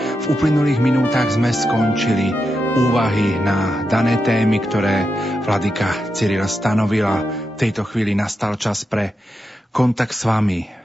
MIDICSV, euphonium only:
0, 0, Header, 1, 2, 480
1, 0, Start_track
1, 0, Key_signature, -3, "major"
1, 0, Tempo, 517688
1, 712, Time_signature, 6, 3, 24, 8
1, 5040, Tempo, 545455
1, 8580, End_track
2, 0, Start_track
2, 0, Title_t, "Euphonium"
2, 0, Program_c, 0, 58
2, 9, Note_on_c, 0, 63, 91
2, 246, Note_on_c, 0, 62, 95
2, 260, Note_off_c, 0, 63, 0
2, 479, Note_off_c, 0, 62, 0
2, 488, Note_on_c, 0, 63, 86
2, 723, Note_on_c, 0, 62, 107
2, 737, Note_off_c, 0, 63, 0
2, 1184, Note_off_c, 0, 62, 0
2, 1437, Note_on_c, 0, 58, 102
2, 2148, Note_on_c, 0, 60, 118
2, 2162, Note_off_c, 0, 58, 0
2, 2865, Note_off_c, 0, 60, 0
2, 2870, Note_on_c, 0, 58, 84
2, 3102, Note_off_c, 0, 58, 0
2, 3108, Note_on_c, 0, 63, 81
2, 3343, Note_on_c, 0, 62, 77
2, 3357, Note_off_c, 0, 63, 0
2, 3576, Note_off_c, 0, 62, 0
2, 3581, Note_on_c, 0, 63, 106
2, 3817, Note_off_c, 0, 63, 0
2, 3821, Note_on_c, 0, 62, 85
2, 3930, Note_off_c, 0, 62, 0
2, 4061, Note_on_c, 0, 60, 98
2, 5018, Note_off_c, 0, 60, 0
2, 5040, Note_on_c, 0, 63, 96
2, 5740, Note_off_c, 0, 63, 0
2, 5753, Note_on_c, 0, 62, 73
2, 6112, Note_off_c, 0, 62, 0
2, 6483, Note_on_c, 0, 63, 100
2, 6683, Note_off_c, 0, 63, 0
2, 8580, End_track
0, 0, End_of_file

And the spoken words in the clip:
V uplynulých minútach sme skončili úvahy na dané témy, ktoré vladyka Cyril stanovila. V tejto chvíli nastal čas pre kontakt s vami.